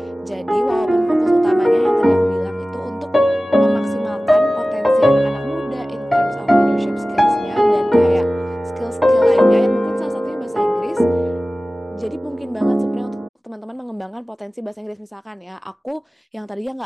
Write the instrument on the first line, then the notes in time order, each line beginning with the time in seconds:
upright piano
Already playing: F2 G#3 C#4 F4 A#4
0.48 G#4
0.69 F#4
0.88 F4
1.08 D#4
1.26 F4
1.47 F#4
1.65 A#4
1.85 G#4
2.03 F#2 A#4
3.14 C#5
3.52 G#3 C#4 G#4 C#5
4.28 D#5
4.85 C5
5.02 C#2 C#5
6.11 F5
6.48 G#3 C#4 F4 F5
7.18 G#5
7.56 G#4
7.92 F2 A#4
9.02 C5
9.22 A#4
9.38 G#3 C4 F4 C5
10.56 G#4
10.97 F2 A#4
12.60 G#3 C#4 F4